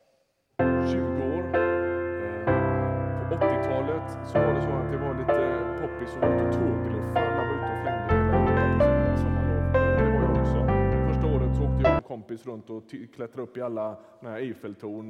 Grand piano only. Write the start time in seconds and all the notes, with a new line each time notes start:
0.59 F2 C3 F4 A4 C5
1.53 F4 A4 C5
2.47 C2 G2 E4 G4 C5
3.41 E4 G4 D5
4.35 D2 A2 F4 A4 D5
5.28 F4 A4 D5
6.22 A#1 F2 F4 A#4 D5
7.16 F4 A#4 F5
7.39 A#5
7.63 G5
7.87 F5
8.09 A3 A4
8.32 F3 G3 A3 C4 G4
8.46 A3 A4
8.57 C4 C5
8.80 D4 D5
9.74 C4 C5
9.97 A3 A4
10.20 E3 G3 C4
10.68 G3 G4
11.84 F3 A3 D4 E4 E5